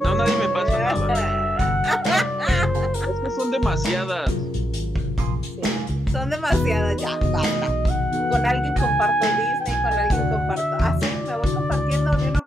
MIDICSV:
0, 0, Header, 1, 7, 480
1, 0, Start_track
1, 0, Tempo, 895522
1, 1573, Time_signature, 4, 2, 24, 8
1, 6643, End_track
2, 0, Start_track
2, 0, Title_t, "Flugelhorn"
2, 0, Program_c, 0, 56
2, 0, Note_on_c, 0, 73, 93
2, 368, Note_on_c, 0, 74, 89
2, 376, Note_off_c, 0, 73, 0
2, 606, Note_on_c, 0, 76, 99
2, 614, Note_off_c, 0, 74, 0
2, 845, Note_on_c, 0, 78, 106
2, 853, Note_off_c, 0, 76, 0
2, 1087, Note_on_c, 0, 74, 86
2, 1095, Note_off_c, 0, 78, 0
2, 1325, Note_on_c, 0, 72, 89
2, 1333, Note_off_c, 0, 74, 0
2, 1579, Note_on_c, 0, 70, 80
2, 1587, Note_off_c, 0, 72, 0
2, 2296, Note_off_c, 0, 70, 0
2, 3501, Note_on_c, 0, 71, 85
2, 3747, Note_on_c, 0, 75, 91
2, 3755, Note_off_c, 0, 71, 0
2, 4231, Note_on_c, 0, 78, 98
2, 4239, Note_off_c, 0, 75, 0
2, 4702, Note_off_c, 0, 78, 0
2, 4712, Note_on_c, 0, 80, 106
2, 5127, Note_off_c, 0, 80, 0
2, 5146, Note_on_c, 0, 79, 64
2, 5185, Note_on_c, 0, 80, 90
2, 5193, Note_off_c, 0, 79, 0
2, 5425, Note_on_c, 0, 78, 95
2, 5433, Note_off_c, 0, 80, 0
2, 5659, Note_off_c, 0, 78, 0
2, 5663, Note_on_c, 0, 76, 88
2, 5881, Note_off_c, 0, 76, 0
2, 5907, Note_on_c, 0, 74, 82
2, 6643, Note_off_c, 0, 74, 0
2, 6643, End_track
3, 0, Start_track
3, 0, Title_t, "Hollow-body jazz guitar"
3, 0, Program_c, 1, 26
3, 861, Note_on_c, 1, 59, 62
3, 865, Note_on_c, 1, 66, 58
3, 869, Note_on_c, 1, 69, 60
3, 928, Note_off_c, 1, 59, 0
3, 930, Note_off_c, 1, 66, 0
3, 932, Note_off_c, 1, 69, 0
3, 1474, Note_on_c, 1, 68, 52
3, 1478, Note_on_c, 1, 65, 50
3, 1482, Note_on_c, 1, 58, 41
3, 1527, Note_off_c, 1, 68, 0
3, 1529, Note_off_c, 1, 65, 0
3, 1531, Note_off_c, 1, 58, 0
3, 2778, Note_on_c, 1, 58, 55
3, 2783, Note_on_c, 1, 65, 52
3, 2786, Note_on_c, 1, 68, 61
3, 2846, Note_off_c, 1, 58, 0
3, 2849, Note_off_c, 1, 65, 0
3, 2850, Note_off_c, 1, 68, 0
3, 3015, Note_on_c, 1, 58, 84
3, 3018, Note_on_c, 1, 65, 86
3, 3023, Note_on_c, 1, 68, 84
3, 3132, Note_off_c, 1, 58, 0
3, 3134, Note_off_c, 1, 65, 0
3, 3137, Note_off_c, 1, 68, 0
3, 4695, Note_on_c, 1, 66, 48
3, 4699, Note_on_c, 1, 68, 59
3, 4706, Note_on_c, 1, 75, 51
3, 4765, Note_off_c, 1, 66, 0
3, 4767, Note_off_c, 1, 68, 0
3, 4770, Note_off_c, 1, 75, 0
3, 5312, Note_on_c, 1, 75, 49
3, 5318, Note_on_c, 1, 68, 51
3, 5320, Note_on_c, 1, 66, 42
3, 5366, Note_off_c, 1, 75, 0
3, 5369, Note_off_c, 1, 68, 0
3, 5370, Note_off_c, 1, 66, 0
3, 6643, End_track
4, 0, Start_track
4, 0, Title_t, "Tine electric piano"
4, 0, Program_c, 2, 4
4, 0, Control_c, 2, 64, 127
4, 0, Note_on_c, 2, 55, 75
4, 0, Note_on_c, 2, 62, 64
4, 0, Note_on_c, 2, 66, 67
4, 0, Note_on_c, 2, 69, 65
4, 0, Note_on_c, 2, 71, 82
4, 28, Note_off_c, 2, 55, 0
4, 28, Note_on_c, 2, 55, 57
4, 32, Note_off_c, 2, 62, 0
4, 32, Note_on_c, 2, 62, 51
4, 33, Note_off_c, 2, 66, 0
4, 33, Note_on_c, 2, 66, 53
4, 34, Note_off_c, 2, 69, 0
4, 34, Note_on_c, 2, 69, 53
4, 39, Note_off_c, 2, 71, 0
4, 39, Note_on_c, 2, 71, 61
4, 459, Note_off_c, 2, 55, 0
4, 462, Note_off_c, 2, 62, 0
4, 462, Note_off_c, 2, 66, 0
4, 462, Note_off_c, 2, 69, 0
4, 465, Note_off_c, 2, 71, 0
4, 502, Note_on_c, 2, 55, 65
4, 503, Note_on_c, 2, 62, 55
4, 506, Note_on_c, 2, 66, 59
4, 508, Note_on_c, 2, 69, 56
4, 512, Note_on_c, 2, 73, 58
4, 540, Note_off_c, 2, 73, 0
4, 544, Note_on_c, 2, 74, 68
4, 1331, Note_off_c, 2, 55, 0
4, 1331, Note_on_c, 2, 54, 66
4, 1332, Note_off_c, 2, 62, 0
4, 1333, Note_off_c, 2, 66, 0
4, 1334, Note_off_c, 2, 69, 0
4, 1334, Note_on_c, 2, 61, 55
4, 1336, Note_on_c, 2, 65, 58
4, 1339, Control_c, 2, 64, 0
4, 1339, Note_on_c, 2, 68, 60
4, 1341, Note_on_c, 2, 70, 69
4, 1352, Note_off_c, 2, 74, 0
4, 1418, Control_c, 2, 64, 127
4, 2215, Note_off_c, 2, 54, 0
4, 2217, Note_off_c, 2, 61, 0
4, 2218, Note_off_c, 2, 65, 0
4, 2219, Note_off_c, 2, 68, 0
4, 2220, Note_off_c, 2, 70, 0
4, 2290, Note_on_c, 2, 54, 71
4, 2293, Note_on_c, 2, 61, 69
4, 2297, Note_on_c, 2, 65, 67
4, 2299, Note_on_c, 2, 68, 65
4, 2300, Note_on_c, 2, 70, 87
4, 3175, Note_off_c, 2, 54, 0
4, 3176, Note_off_c, 2, 61, 0
4, 3178, Note_off_c, 2, 65, 0
4, 3179, Note_off_c, 2, 68, 0
4, 3180, Note_off_c, 2, 70, 0
4, 3484, Note_on_c, 2, 52, 80
4, 3489, Note_on_c, 2, 59, 72
4, 3492, Note_on_c, 2, 63, 74
4, 3493, Note_on_c, 2, 66, 76
4, 3498, Note_on_c, 2, 68, 81
4, 3500, Control_c, 2, 64, 0
4, 3583, Control_c, 2, 64, 127
4, 3825, Note_off_c, 2, 52, 0
4, 3828, Note_off_c, 2, 59, 0
4, 3830, Note_off_c, 2, 63, 0
4, 3830, Note_off_c, 2, 66, 0
4, 3832, Note_off_c, 2, 68, 0
4, 3861, Note_on_c, 2, 52, 60
4, 3865, Note_on_c, 2, 59, 56
4, 3870, Note_on_c, 2, 63, 53
4, 3871, Note_on_c, 2, 66, 49
4, 3871, Note_on_c, 2, 68, 61
4, 4296, Note_off_c, 2, 52, 0
4, 4298, Note_off_c, 2, 59, 0
4, 4300, Note_off_c, 2, 63, 0
4, 4301, Note_off_c, 2, 66, 0
4, 4301, Note_off_c, 2, 68, 0
4, 4349, Note_on_c, 2, 52, 57
4, 4353, Note_on_c, 2, 59, 56
4, 4353, Note_on_c, 2, 63, 55
4, 4358, Note_on_c, 2, 66, 62
4, 4361, Note_on_c, 2, 69, 58
4, 4384, Note_off_c, 2, 69, 0
4, 4395, Note_on_c, 2, 71, 71
4, 5212, Note_off_c, 2, 52, 0
4, 5214, Note_off_c, 2, 59, 0
4, 5215, Note_off_c, 2, 63, 0
4, 5217, Note_off_c, 2, 66, 0
4, 5235, Note_off_c, 2, 71, 0
4, 5417, Note_on_c, 2, 50, 79
4, 5420, Note_on_c, 2, 62, 74
4, 5421, Control_c, 2, 64, 0
4, 5422, Note_on_c, 2, 64, 69
4, 5425, Note_on_c, 2, 66, 78
4, 5425, Note_on_c, 2, 71, 73
4, 5458, Note_off_c, 2, 71, 0
4, 5461, Note_on_c, 2, 74, 94
4, 5512, Control_c, 2, 64, 127
4, 6078, Note_off_c, 2, 50, 0
4, 6079, Note_off_c, 2, 62, 0
4, 6080, Note_off_c, 2, 64, 0
4, 6082, Note_off_c, 2, 66, 0
4, 6100, Note_off_c, 2, 74, 0
4, 6129, Note_on_c, 2, 50, 67
4, 6132, Note_on_c, 2, 62, 59
4, 6136, Note_on_c, 2, 64, 60
4, 6137, Note_on_c, 2, 66, 67
4, 6140, Note_on_c, 2, 74, 70
4, 6643, Note_off_c, 2, 50, 0
4, 6643, Note_off_c, 2, 62, 0
4, 6643, Note_off_c, 2, 64, 0
4, 6643, Note_off_c, 2, 66, 0
4, 6643, Note_off_c, 2, 74, 0
4, 6643, End_track
5, 0, Start_track
5, 0, Title_t, "Fingered electric bass"
5, 0, Program_c, 3, 33
5, 30, Note_on_c, 3, 30, 73
5, 121, Note_off_c, 3, 30, 0
5, 518, Note_on_c, 3, 31, 72
5, 625, Note_off_c, 3, 31, 0
5, 625, Note_on_c, 3, 30, 78
5, 827, Note_off_c, 3, 30, 0
5, 859, Note_on_c, 3, 31, 78
5, 971, Note_off_c, 3, 31, 0
5, 1338, Note_on_c, 3, 30, 78
5, 1751, Note_off_c, 3, 30, 0
5, 1951, Note_on_c, 3, 32, 66
5, 2041, Note_off_c, 3, 32, 0
5, 2438, Note_on_c, 3, 34, 75
5, 2541, Note_off_c, 3, 34, 0
5, 2541, Note_on_c, 3, 32, 91
5, 2745, Note_off_c, 3, 32, 0
5, 2781, Note_on_c, 3, 34, 88
5, 2892, Note_off_c, 3, 34, 0
5, 3159, Note_on_c, 3, 37, 68
5, 3361, Note_off_c, 3, 37, 0
5, 3499, Note_on_c, 3, 28, 94
5, 3704, Note_off_c, 3, 28, 0
5, 3872, Note_on_c, 3, 30, 69
5, 3962, Note_off_c, 3, 30, 0
5, 4116, Note_on_c, 3, 35, 75
5, 4319, Note_off_c, 3, 35, 0
5, 4466, Note_on_c, 3, 37, 93
5, 4668, Note_off_c, 3, 37, 0
5, 4702, Note_on_c, 3, 37, 82
5, 4813, Note_off_c, 3, 37, 0
5, 5185, Note_on_c, 3, 35, 71
5, 5387, Note_off_c, 3, 35, 0
5, 5419, Note_on_c, 3, 38, 97
5, 5624, Note_off_c, 3, 38, 0
5, 5791, Note_on_c, 3, 40, 74
5, 5881, Note_off_c, 3, 40, 0
5, 6276, Note_on_c, 3, 37, 86
5, 6364, Note_off_c, 3, 37, 0
5, 6383, Note_on_c, 3, 38, 75
5, 6586, Note_off_c, 3, 38, 0
5, 6623, Note_on_c, 3, 38, 89
5, 6643, Note_off_c, 3, 38, 0
5, 6643, End_track
6, 0, Start_track
6, 0, Title_t, "Muted fingered electric bass strokes"
6, 369, Note_on_c, 9, 29, 45
6, 422, Note_off_c, 9, 29, 0
6, 2292, Note_on_c, 9, 29, 39
6, 2346, Note_off_c, 9, 29, 0
6, 3026, Note_on_c, 9, 29, 41
6, 3080, Note_off_c, 9, 29, 0
6, 3985, Note_on_c, 9, 29, 41
6, 4039, Note_off_c, 9, 29, 0
6, 6134, Note_on_c, 9, 29, 43
6, 6188, Note_off_c, 9, 29, 0
6, 6643, End_track
7, 0, Start_track
7, 0, Title_t, "Drums"
7, 24, Note_on_c, 9, 36, 77
7, 30, Note_on_c, 9, 42, 41
7, 78, Note_off_c, 9, 36, 0
7, 83, Note_off_c, 9, 42, 0
7, 138, Note_on_c, 9, 42, 70
7, 143, Note_on_c, 9, 38, 103
7, 148, Note_on_c, 9, 26, 81
7, 192, Note_off_c, 9, 42, 0
7, 197, Note_off_c, 9, 38, 0
7, 202, Note_off_c, 9, 26, 0
7, 366, Note_on_c, 9, 36, 84
7, 375, Note_on_c, 9, 42, 58
7, 420, Note_off_c, 9, 36, 0
7, 428, Note_off_c, 9, 42, 0
7, 511, Note_on_c, 9, 42, 44
7, 565, Note_off_c, 9, 42, 0
7, 616, Note_on_c, 9, 42, 64
7, 669, Note_off_c, 9, 42, 0
7, 853, Note_on_c, 9, 42, 62
7, 854, Note_on_c, 9, 36, 79
7, 907, Note_off_c, 9, 36, 0
7, 907, Note_off_c, 9, 42, 0
7, 985, Note_on_c, 9, 42, 42
7, 1038, Note_off_c, 9, 42, 0
7, 1096, Note_on_c, 9, 42, 70
7, 1101, Note_on_c, 9, 38, 106
7, 1106, Note_on_c, 9, 26, 86
7, 1149, Note_off_c, 9, 42, 0
7, 1154, Note_off_c, 9, 38, 0
7, 1159, Note_off_c, 9, 26, 0
7, 1333, Note_on_c, 9, 36, 94
7, 1336, Note_on_c, 9, 42, 58
7, 1347, Note_on_c, 9, 38, 31
7, 1387, Note_off_c, 9, 36, 0
7, 1389, Note_off_c, 9, 42, 0
7, 1400, Note_off_c, 9, 38, 0
7, 1471, Note_on_c, 9, 42, 34
7, 1525, Note_off_c, 9, 42, 0
7, 1576, Note_on_c, 9, 42, 66
7, 1629, Note_off_c, 9, 42, 0
7, 1818, Note_on_c, 9, 42, 58
7, 1872, Note_off_c, 9, 42, 0
7, 1945, Note_on_c, 9, 36, 84
7, 1949, Note_on_c, 9, 42, 37
7, 1998, Note_off_c, 9, 36, 0
7, 2002, Note_off_c, 9, 42, 0
7, 2057, Note_on_c, 9, 42, 72
7, 2061, Note_on_c, 9, 38, 107
7, 2067, Note_on_c, 9, 26, 75
7, 2110, Note_off_c, 9, 42, 0
7, 2115, Note_off_c, 9, 38, 0
7, 2120, Note_off_c, 9, 26, 0
7, 2187, Note_on_c, 9, 42, 29
7, 2240, Note_off_c, 9, 42, 0
7, 2287, Note_on_c, 9, 36, 89
7, 2295, Note_on_c, 9, 42, 60
7, 2340, Note_off_c, 9, 36, 0
7, 2348, Note_off_c, 9, 42, 0
7, 2433, Note_on_c, 9, 42, 46
7, 2486, Note_off_c, 9, 42, 0
7, 2538, Note_on_c, 9, 42, 57
7, 2592, Note_off_c, 9, 42, 0
7, 2656, Note_on_c, 9, 36, 79
7, 2669, Note_on_c, 9, 42, 30
7, 2710, Note_off_c, 9, 36, 0
7, 2723, Note_off_c, 9, 42, 0
7, 2775, Note_on_c, 9, 36, 78
7, 2776, Note_on_c, 9, 42, 58
7, 2829, Note_off_c, 9, 36, 0
7, 2830, Note_off_c, 9, 42, 0
7, 2910, Note_on_c, 9, 42, 44
7, 2963, Note_off_c, 9, 42, 0
7, 3019, Note_on_c, 9, 42, 73
7, 3024, Note_on_c, 9, 38, 102
7, 3029, Note_on_c, 9, 26, 77
7, 3073, Note_off_c, 9, 42, 0
7, 3077, Note_off_c, 9, 38, 0
7, 3083, Note_off_c, 9, 26, 0
7, 3146, Note_on_c, 9, 42, 32
7, 3199, Note_off_c, 9, 42, 0
7, 3254, Note_on_c, 9, 36, 79
7, 3256, Note_on_c, 9, 42, 54
7, 3308, Note_off_c, 9, 36, 0
7, 3310, Note_off_c, 9, 42, 0
7, 3394, Note_on_c, 9, 42, 34
7, 3448, Note_off_c, 9, 42, 0
7, 3495, Note_on_c, 9, 36, 93
7, 3498, Note_on_c, 9, 42, 71
7, 3549, Note_off_c, 9, 36, 0
7, 3551, Note_off_c, 9, 42, 0
7, 3741, Note_on_c, 9, 42, 61
7, 3795, Note_off_c, 9, 42, 0
7, 3867, Note_on_c, 9, 36, 83
7, 3874, Note_on_c, 9, 42, 42
7, 3920, Note_off_c, 9, 36, 0
7, 3928, Note_off_c, 9, 42, 0
7, 3980, Note_on_c, 9, 42, 69
7, 3985, Note_on_c, 9, 38, 94
7, 3990, Note_on_c, 9, 26, 87
7, 4033, Note_off_c, 9, 42, 0
7, 4038, Note_off_c, 9, 38, 0
7, 4043, Note_off_c, 9, 26, 0
7, 4109, Note_on_c, 9, 42, 27
7, 4163, Note_off_c, 9, 42, 0
7, 4209, Note_on_c, 9, 36, 83
7, 4217, Note_on_c, 9, 42, 61
7, 4262, Note_off_c, 9, 36, 0
7, 4271, Note_off_c, 9, 42, 0
7, 4355, Note_on_c, 9, 42, 46
7, 4408, Note_off_c, 9, 42, 0
7, 4460, Note_on_c, 9, 42, 60
7, 4513, Note_off_c, 9, 42, 0
7, 4697, Note_on_c, 9, 36, 73
7, 4698, Note_on_c, 9, 42, 58
7, 4750, Note_off_c, 9, 36, 0
7, 4752, Note_off_c, 9, 42, 0
7, 4832, Note_on_c, 9, 42, 47
7, 4885, Note_off_c, 9, 42, 0
7, 4939, Note_on_c, 9, 42, 68
7, 4944, Note_on_c, 9, 38, 98
7, 4949, Note_on_c, 9, 26, 82
7, 4992, Note_off_c, 9, 42, 0
7, 4998, Note_off_c, 9, 38, 0
7, 5003, Note_off_c, 9, 26, 0
7, 5175, Note_on_c, 9, 42, 56
7, 5185, Note_on_c, 9, 38, 31
7, 5228, Note_off_c, 9, 42, 0
7, 5239, Note_off_c, 9, 38, 0
7, 5313, Note_on_c, 9, 42, 37
7, 5366, Note_off_c, 9, 42, 0
7, 5415, Note_on_c, 9, 36, 111
7, 5417, Note_on_c, 9, 42, 70
7, 5468, Note_off_c, 9, 36, 0
7, 5471, Note_off_c, 9, 42, 0
7, 5661, Note_on_c, 9, 42, 53
7, 5715, Note_off_c, 9, 42, 0
7, 5787, Note_on_c, 9, 36, 78
7, 5793, Note_on_c, 9, 42, 44
7, 5840, Note_off_c, 9, 36, 0
7, 5847, Note_off_c, 9, 42, 0
7, 5901, Note_on_c, 9, 42, 72
7, 5905, Note_on_c, 9, 38, 95
7, 5911, Note_on_c, 9, 26, 89
7, 5954, Note_off_c, 9, 42, 0
7, 5959, Note_off_c, 9, 38, 0
7, 5964, Note_off_c, 9, 26, 0
7, 6032, Note_on_c, 9, 42, 30
7, 6086, Note_off_c, 9, 42, 0
7, 6130, Note_on_c, 9, 36, 93
7, 6143, Note_on_c, 9, 42, 67
7, 6184, Note_off_c, 9, 36, 0
7, 6196, Note_off_c, 9, 42, 0
7, 6280, Note_on_c, 9, 42, 49
7, 6333, Note_off_c, 9, 42, 0
7, 6385, Note_on_c, 9, 42, 63
7, 6439, Note_off_c, 9, 42, 0
7, 6500, Note_on_c, 9, 36, 80
7, 6518, Note_on_c, 9, 42, 27
7, 6527, Note_on_c, 9, 38, 31
7, 6553, Note_off_c, 9, 36, 0
7, 6571, Note_off_c, 9, 42, 0
7, 6581, Note_off_c, 9, 38, 0
7, 6618, Note_on_c, 9, 36, 83
7, 6622, Note_on_c, 9, 42, 59
7, 6643, Note_off_c, 9, 36, 0
7, 6643, Note_off_c, 9, 42, 0
7, 6643, End_track
0, 0, End_of_file